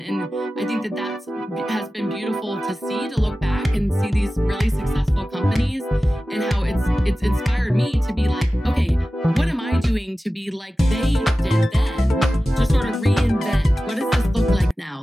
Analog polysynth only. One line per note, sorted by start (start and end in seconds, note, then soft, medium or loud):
0.08 0.24 B3 medium
0.08 0.24 D4 medium
0.08 0.24 F#4 medium
0.08 0.24 B4 loud
0.32 0.48 B3 medium
0.32 0.48 D4 medium
0.32 0.48 F#4 medium
0.32 0.48 B4 medium
0.55 0.80 B3 medium
0.55 0.80 D4 medium
0.55 0.80 F#4 medium
0.55 0.80 B4 loud
0.91 1.16 B3 medium
0.91 1.16 D4 medium
0.91 1.16 F#4 medium
0.91 1.16 D5 medium
1.27 1.43 B3 medium
1.27 1.43 E4 medium
1.27 1.43 G4 medium
1.27 1.44 B4 loud
1.51 1.83 B3 medium
1.51 1.84 E4 medium
1.51 1.84 G4 medium
1.51 1.84 B4 medium
1.98 2.15 B3 medium
1.98 2.15 E4 medium
1.98 2.15 G4 medium
1.98 2.15 B4 loud
2.22 2.38 B3 medium
2.22 2.39 E4 medium
2.22 2.39 G4 medium
2.22 2.39 B4 medium
2.46 2.70 B3 medium
2.46 2.71 E4 medium
2.46 2.71 G4 medium
2.46 2.71 B4 loud
2.82 3.06 B3 medium
2.82 3.06 E4 medium
2.82 3.06 G4 medium
2.82 3.06 B4 medium
3.17 3.34 B3 medium
3.17 3.34 D4 medium
3.17 3.34 G4 medium
3.17 3.34 A4 medium
3.41 3.74 B3 medium
3.41 3.74 D4 medium
3.41 3.74 G4 medium
3.41 3.74 A4 medium
3.89 4.05 B3 medium
3.89 4.05 D4 medium
3.89 4.05 G4 medium
3.89 4.05 A4 loud
4.13 4.29 B3 medium
4.13 4.29 D4 medium
4.13 4.29 G4 medium
4.13 4.29 A4 medium
4.36 4.61 B3 medium
4.36 4.61 D4 medium
4.36 4.61 G4 medium
4.36 4.61 A4 loud
4.72 4.97 B3 medium
4.72 4.97 D4 medium
4.72 4.97 G4 medium
4.72 4.97 A4 loud
5.08 5.24 B3 medium
5.08 5.24 E4 medium
5.08 5.24 G4 medium
5.08 5.25 B4 loud
5.32 5.64 B3 medium
5.32 5.64 E4 medium
5.32 5.65 G4 medium
5.32 5.65 B4 loud
5.79 5.96 B3 medium
5.79 5.96 E4 medium
5.79 5.96 G4 medium
5.79 5.96 B4 loud
6.03 6.19 B3 medium
6.03 6.20 E4 medium
6.03 6.20 G4 medium
6.03 6.20 B4 medium
6.27 6.51 B3 medium
6.27 6.52 E4 medium
6.27 6.52 G4 medium
6.27 6.52 B4 loud
6.62 6.73 B3 medium
6.62 6.75 E4 medium
6.62 6.75 G4 medium
6.62 6.75 A4 medium
6.74 7.13 B3 medium
6.74 7.13 D4 medium
6.74 7.13 F#4 medium
6.74 7.13 B4 loud
7.22 7.55 B3 medium
7.22 7.55 D4 medium
7.22 7.55 F#4 medium
7.22 7.55 B4 medium
7.70 7.86 B3 medium
7.70 7.86 D4 medium
7.70 7.86 F#4 medium
7.70 7.86 D5 loud
7.93 8.10 B3 medium
7.93 8.10 D4 medium
7.93 8.10 F#4 medium
7.93 8.10 A4 medium
8.17 8.42 B3 medium
8.17 8.42 D4 medium
8.17 8.42 F#4 medium
8.17 8.42 B4 loud
8.53 8.78 B3 medium
8.53 8.78 D4 medium
8.53 8.78 F#4 medium
8.53 8.78 B4 loud
8.89 9.05 B3 medium
8.89 9.05 E4 medium
8.89 9.05 G4 medium
8.89 9.05 B4 medium
9.12 9.45 B3 medium
9.12 9.45 E4 medium
9.12 9.46 G4 medium
9.12 9.46 B4 loud
9.60 9.77 B3 medium
9.60 9.77 E4 medium
9.60 9.77 G4 medium
9.60 9.77 A4 loud
10.79 11.04 C4 medium
10.79 11.04 E4 medium
10.79 11.04 A4 medium
10.79 11.04 C5 loud
11.15 11.31 C4 medium
11.15 11.31 E4 medium
11.15 11.31 A4 medium
11.15 11.32 C5 loud
11.39 11.63 C4 medium
11.39 11.63 E4 medium
11.39 11.63 A4 medium
11.39 11.64 C5 medium
11.74 11.99 C4 medium
11.74 11.99 E4 medium
11.74 11.99 A4 medium
11.74 11.99 C5 loud
12.10 12.35 C4 medium
12.10 12.35 E4 medium
12.10 12.35 A4 medium
12.10 12.35 C5 loud
12.46 12.62 C4 medium
12.46 12.62 E4 medium
12.46 12.62 A4 medium
12.46 12.62 C5 loud
12.70 12.94 B3 medium
12.70 12.94 E4 medium
12.70 12.94 G4 medium
12.70 12.95 B4 loud
13.05 13.22 B3 medium
13.05 13.22 E4 medium
13.05 13.22 G4 medium
13.05 13.22 B4 loud
13.29 13.54 B3 medium
13.29 13.54 E4 medium
13.29 13.54 G4 medium
13.29 13.54 D5 medium
13.65 13.90 B3 medium
13.65 13.90 E4 medium
13.65 13.90 G4 medium
13.65 13.90 B4 medium
14.01 14.25 B3 medium
14.01 14.25 E4 medium
14.01 14.25 G4 medium
14.01 14.26 B4 loud
14.36 14.53 B3 medium
14.36 14.53 E4 medium
14.36 14.53 G4 medium
14.36 14.53 B4 medium
14.60 14.71 B3 medium
14.60 14.71 D#4 medium
14.60 14.71 F#4 medium
14.60 14.71 B4 medium